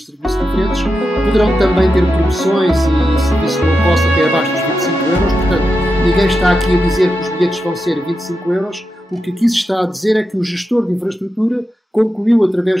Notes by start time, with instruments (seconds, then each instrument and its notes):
0.24 sub bass F#1, string section F#3 A3 C#4 E4, viola E4, felt piano F#4, riser
0.40 felt piano C#4
0.55 felt piano A3
0.70 felt piano C#4
0.85 felt piano A3, viola G#4
1.01 felt piano B3
1.16 sub bass G#1, felt piano C#4
1.32 felt piano A3
1.47 felt piano B3, viola F#4
1.62 felt piano C#4
1.77 sub bass C#2, felt piano A3, viola E4
1.93 felt piano C#4
2.08 felt piano E4
2.23 felt piano F#4
2.39 felt piano C#4
2.54 felt piano C#4
2.69 sub bass C#2, string section C#3 G#4, felt piano E4, viola E4
2.85 felt piano C#4
3.00 felt piano B3
3.16 felt piano C#4
3.31 felt piano A3, viola G#4
3.47 felt piano B3
3.62 sub bass E2, felt piano C#4, viola C#5
3.78 felt piano A3
3.93 felt piano B3
4.09 felt piano C#4
4.24 felt piano B3
4.40 felt piano C#4
4.54 felt piano E4
4.70 felt piano F#4
4.84 felt piano C#4
5.00 felt piano C#4
5.14 sub bass F#1, string section F#3 C#4 E4 A4, felt piano F#3, viola A4, impact
5.19 felt piano A3 C#4
5.27 felt piano F#4